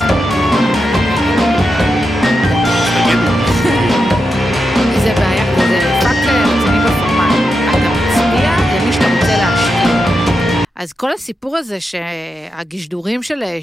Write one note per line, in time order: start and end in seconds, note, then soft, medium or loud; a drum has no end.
0.00 0.10 A3 medium
0.00 0.11 D4 medium
0.08 0.29 D2 loud
0.08 0.31 D3 loud
0.08 0.32 F#3 loud
0.08 0.32 A3 loud
0.08 0.33 D4 loud
0.08 0.30 D5 medium
0.08 kick loud
0.08 ride loud
0.30 0.51 D2 medium
0.30 0.50 D3 medium
0.30 0.52 F#3 loud
0.30 0.52 A3 loud
0.30 0.51 C#5 medium
0.30 ride medium
0.34 0.54 D4 loud
0.51 0.72 C3 loud
0.51 0.73 D3 loud
0.51 0.74 F#3 medium
0.51 0.75 A3 loud
0.51 0.76 D4 loud
0.51 0.73 C5 medium
0.51 snare loud
0.51 ride loud
0.74 0.94 D2 medium
0.74 0.95 D3 medium
0.74 0.96 F#3 medium
0.74 0.96 A3 medium
0.74 0.97 D4 loud
0.74 0.93 A#4 medium
0.74 ride medium
0.94 1.15 D2 loud
0.94 1.15 D3 medium
0.94 1.16 F#3 medium
0.94 1.17 A3 loud
0.94 1.15 C5 loud
0.94 kick loud
0.94 ride loud
0.98 1.19 D4 loud
1.16 1.35 D2 loud
1.16 1.35 D3 medium
1.16 1.37 F#3 medium
1.16 1.37 A3 loud
1.16 1.38 D4 loud
1.16 1.37 A#4 medium
1.16 ride medium
1.36 1.57 D2 medium
1.36 1.57 D3 medium
1.36 1.59 F#3 loud
1.36 1.60 A3 loud
1.36 1.61 D4 loud
1.36 snare loud
1.36 ride loud
1.40 1.59 F4 loud
1.58 1.78 D2 medium
1.58 1.80 D3 medium
1.58 1.80 F#3 medium
1.58 1.81 A3 medium
1.58 2.01 F#4 medium
1.58 kick medium
1.58 ride medium
1.62 1.82 D4 medium
1.70 snare soft
1.80 2.00 D2 loud
1.80 2.00 D3 medium
1.80 2.01 F#3 loud
1.80 2.01 A3 loud
1.80 2.02 D4 loud
1.80 kick loud
1.80 ride loud
2.01 2.21 D2 medium
2.01 2.20 D3 medium
2.01 2.21 F#3 loud
2.01 2.22 A3 medium
2.01 2.23 D4 loud
2.01 ride medium
2.21 2.45 C3 loud
2.21 2.41 D3 loud
2.21 2.42 F#3 loud
2.21 2.43 A3 loud
2.21 2.43 D4 loud
2.21 2.43 A#5 medium
2.21 snare loud
2.21 ride loud
2.42 2.64 A#1 loud
2.42 2.62 A#2 loud
2.42 2.63 D3 loud
2.42 2.63 F3 loud
2.42 2.64 A#3 loud
2.42 2.64 D4 loud
2.42 2.64 G5 loud
2.42 kick loud
2.42 ride medium
2.64 2.85 A#1 loud
2.64 2.84 A#2 loud
2.64 2.85 D3 loud
2.64 2.86 F3 loud
2.64 2.87 A#3 loud
2.64 2.87 D4 loud
2.64 2.85 F5 loud
2.64 crash loud
2.85 3.06 A#1 loud
2.85 3.06 A#2 medium
2.85 3.06 D3 medium
2.85 3.06 F3 loud
2.85 3.08 A#3 loud
2.85 3.09 D4 loud
2.85 3.07 G5 medium
2.85 ride medium
3.05 3.26 A#1 medium
3.05 3.26 A#2 loud
3.05 3.27 D3 loud
3.05 3.27 F3 loud
3.05 snare loud
3.05 ride loud
3.09 3.29 A#3 loud
3.09 3.28 D4 loud
3.09 3.29 F5 medium
3.26 3.46 A#1 medium
3.26 3.47 A#2 medium
3.26 3.49 D3 medium
3.26 3.49 F3 medium
3.26 3.50 A#3 medium
3.26 3.51 D4 medium
3.26 3.50 D5 loud
3.26 kick medium
3.26 ride medium
3.37 snare soft
3.47 3.68 A#1 loud
3.47 3.69 A#2 loud
3.47 3.69 D3 loud
3.47 3.70 F3 loud
3.47 4.12 A#4 loud
3.47 kick loud
3.47 ride loud
3.51 3.70 A#3 loud
3.51 3.70 D4 loud
3.68 3.90 A#1 medium
3.68 3.91 A#2 medium
3.68 3.92 D3 medium
3.68 3.92 F3 loud
3.68 3.93 A#3 loud
3.68 3.93 D4 loud
3.68 ride medium
3.89 4.12 G2 loud
3.89 4.12 A#2 loud
3.89 4.13 D3 loud
3.89 4.12 F3 loud
3.89 snare loud
3.89 ride loud
3.94 4.13 A#3 loud
3.94 4.13 D4 loud
4.10 4.32 C2 medium
4.10 kick loud
4.10 ride medium
4.15 4.33 C3 loud
4.15 4.33 G3 loud
4.15 4.33 C4 loud
4.15 4.34 E4 loud
4.31 4.54 C2 loud
4.31 4.55 C3 loud
4.31 4.56 G3 loud
4.31 4.56 C4 loud
4.31 4.56 E4 loud
4.31 ride loud
4.53 4.74 C2 loud
4.53 4.74 C3 loud
4.53 4.76 G3 medium
4.53 ride medium
4.57 4.75 C4 loud
4.57 4.76 E4 loud
4.75 4.95 C2 medium
4.75 4.96 C3 loud
4.75 4.96 G3 medium
4.75 4.97 C4 medium
4.75 4.97 E4 loud
4.75 snare loud
4.75 ride loud
4.96 5.16 C2 loud
4.96 5.17 C3 medium
4.96 5.18 G3 medium
4.96 5.18 C4 loud
4.96 5.18 E4 medium
4.96 kick medium
4.96 ride medium
5.16 5.37 C2 loud
5.16 5.38 C3 loud
5.16 5.40 G3 loud
5.16 5.39 C4 loud
5.16 5.40 E4 loud
5.16 kick loud
5.16 ride loud
5.37 5.59 C2 medium
5.37 5.59 C3 medium
5.37 5.61 C4 loud
5.37 ride medium
5.41 5.60 G3 loud
5.41 5.61 E4 loud
5.58 5.80 A2 medium
5.58 5.80 C3 loud
5.58 5.81 G3 loud
5.58 5.82 C4 loud
5.58 5.82 E4 loud
5.58 5.81 A#5 medium
5.58 snare loud
5.58 ride loud
5.80 6.02 C2 medium
5.80 6.02 C3 medium
5.80 6.02 G3 medium
5.80 6.03 C4 loud
5.80 6.03 E4 loud
5.80 6.04 G5 loud
5.80 ride medium
6.00 6.23 D2 loud
6.00 6.26 D3 medium
6.00 6.27 F#3 loud
6.00 kick loud
6.00 crash loud
6.05 6.28 A3 loud
6.05 6.29 D4 loud
6.05 6.25 A#5 loud
6.23 6.45 D2 loud
6.23 6.46 D3 medium
6.23 6.45 F5 medium
6.23 ride medium
6.28 6.47 F#3 medium
6.28 6.47 A3 medium
6.28 6.48 D4 medium
6.45 6.66 D2 loud
6.45 6.65 D3 loud
6.45 6.66 F#3 loud
6.45 6.68 A3 loud
6.45 6.69 D4 loud
6.45 6.67 D5 medium
6.45 snare loud
6.45 ride loud
6.66 6.87 D2 medium
6.66 6.86 D3 medium
6.66 6.87 F#3 medium
6.66 6.88 A3 loud
6.66 6.89 D4 medium
6.66 6.87 F5 loud
6.66 kick medium
6.66 ride medium
6.77 snare soft
6.87 7.08 D2 loud
6.87 7.08 D3 loud
6.87 7.09 F#3 loud
6.87 7.09 A3 loud
6.87 7.11 D4 loud
6.87 7.05 D5 medium
6.87 kick loud
6.87 ride loud
7.05 7.28 C#5 medium
7.05 ride medium
7.10 7.30 D2 medium
7.10 7.30 D3 medium
7.10 7.31 F#3 medium
7.10 7.32 A3 loud
7.10 7.33 D4 loud
7.28 7.51 C3 loud
7.28 7.52 D3 loud
7.28 7.48 C5 medium
7.28 snare loud
7.28 ride loud
7.32 7.53 F#3 loud
7.32 7.54 A3 loud
7.32 7.55 D4 loud
7.48 7.68 A#4 medium
7.48 ride medium
7.52 7.72 D2 medium
7.52 7.73 D3 medium
7.52 7.74 F#3 loud
7.52 7.73 A3 loud
7.52 7.75 D4 loud
7.68 7.90 C5 loud
7.73 7.93 D2 loud
7.73 7.95 D3 medium
7.73 7.96 F#3 medium
7.73 7.96 A3 loud
7.73 7.97 D4 loud
7.73 kick loud
7.73 ride loud
7.90 8.15 D2 loud
7.90 8.13 A#4 medium
7.90 ride medium
7.96 8.16 D3 medium
7.96 8.17 F#3 medium
7.96 8.17 A3 loud
7.96 8.19 D4 loud
8.14 8.36 D2 medium
8.14 8.36 D3 loud
8.14 8.35 F4 medium
8.14 snare loud
8.14 ride loud
8.18 8.36 F#3 loud
8.18 8.37 A3 loud
8.18 8.37 D4 loud
8.36 8.58 D2 loud
8.36 8.56 D3 medium
8.36 8.56 F#3 medium
8.36 8.57 A3 loud
8.36 8.57 D4 loud
8.36 8.78 F#4 medium
8.36 kick medium
8.36 ride medium
8.57 8.78 D2 loud
8.57 8.78 D3 loud
8.57 8.79 F#3 loud
8.57 8.79 A3 loud
8.57 8.80 D4 loud
8.57 kick loud
8.57 ride loud
8.79 8.99 D2 loud
8.79 9.01 D3 loud
8.79 9.01 F#3 medium
8.79 9.02 A3 loud
8.79 9.01 D4 loud
8.79 ride medium
8.99 9.20 C3 medium
8.99 9.21 D3 loud
8.99 9.21 F#3 loud
8.99 9.22 A3 loud
8.99 9.22 D4 loud
8.99 9.22 A#5 medium
8.99 snare loud
8.99 ride loud
9.21 9.42 A#1 medium
9.21 9.42 A#2 loud
9.21 9.43 D3 loud
9.21 9.44 F3 loud
9.21 9.45 A#3 loud
9.21 9.42 G5 medium
9.21 kick loud
9.21 crash loud
9.25 9.45 D4 loud
9.43 9.63 A#1 loud
9.43 9.65 A#2 loud
9.43 9.66 D3 loud
9.43 9.67 F3 loud
9.43 9.67 A#3 loud
9.43 9.68 D4 loud
9.43 9.64 F5 medium
9.64 9.85 A#1 loud
9.64 9.87 A#2 medium
9.64 9.87 D3 medium
9.64 9.88 F3 medium
9.64 9.86 G5 medium
9.64 ride medium
9.68 9.88 A#3 loud
9.68 9.89 D4 loud
9.84 10.05 A#1 medium
9.84 10.07 A#2 loud
9.84 10.06 F5 medium
9.84 snare loud
9.84 ride loud
9.89 10.08 D3 loud
9.89 10.09 F3 loud
9.89 10.09 A#3 loud
9.89 10.10 D4 loud
10.05 10.26 A#1 loud
10.05 10.29 A#2 medium
10.05 10.26 D5 loud
10.05 kick medium
10.05 ride medium
10.09 10.30 D3 medium
10.09 10.30 F3 loud
10.09 10.31 A#3 loud
10.09 10.30 D4 loud
10.17 snare soft
10.26 10.48 A#1 loud
10.26 10.49 A#2 loud
10.26 10.65 A#4 loud
10.26 kick loud
10.26 ride loud
10.31 10.50 D3 loud
10.31 10.51 F3 loud
10.31 10.52 A#3 loud
10.31 10.52 D4 loud
10.49 10.65 A#1 medium
10.49 10.65 A#2 loud
10.49 10.65 D3 medium
10.49 10.65 F3 medium
10.49 ride medium
10.53 10.65 A#3 medium
10.53 10.65 D4 loud